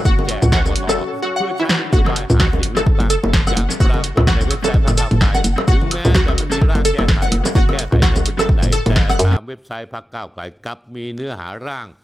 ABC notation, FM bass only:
X:1
M:4/4
L:1/16
Q:"Swing 16ths" 1/4=128
K:F#m
V:1 name="FM bass" clef=bass
F,,,3 C,,3 F,,,2 z8 | F,,,3 C,,3 F,,,3 F,,,2 F,,,3 F,,, z | F,,,3 C,,3 F,,,3 F,,,2 F,,,3 F,,, z | F,,,3 C,,3 F,,,3 F,,,2 F,,,3 F,,, z |
F,,,3 C,,3 F,,,3 F,,,2 F,,,3 F,,2 |]